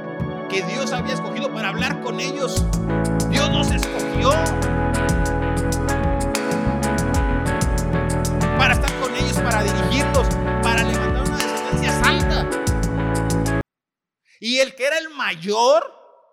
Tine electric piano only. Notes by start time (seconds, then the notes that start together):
Already playing: E3 D4 F#4 A4 B4 C#5
2.87 C#4 E4 G#4 B4
3.35 C#4 E4 G#4 C#5
3.82 C#4 E4 G#4 B4
4.30 C#4 E4 G#4 B4
4.61 C#4 E4 G#4 B4
4.93 C#4 E4 G#4 B4
5.40 C#4 E4 G#4 B4
5.88 C#4 E4 G#4 C#5
6.34 C#4 E4 G#4 B4
6.82 C#4 E4 G#4 B4
7.14 C#4 E4 G#4 B4
7.45 D4 F#4 A4 C#5
7.92 D4 F#4 A4 C#5
8.40 D4 F#4 A4 D5
8.88 D4 F#4 A4 B4
9.36 D4 F#4 A4 C#5
9.67 D4 F#4 A4 C#5
9.98 D4 F#4 A4 C#5
10.45 D4 F#4 A4 C#5
10.93 D4 F#4 A4 D5
11.39 D4 F#4 A4 B4
11.87 D4 F#4 A4 C#5
12.19 D4 F#4 A4 C#5
12.50 C#4 E4 G#4 B4
12.97 C#4 E4 G#4 B4
13.45 C#4 E4 G#4 C#5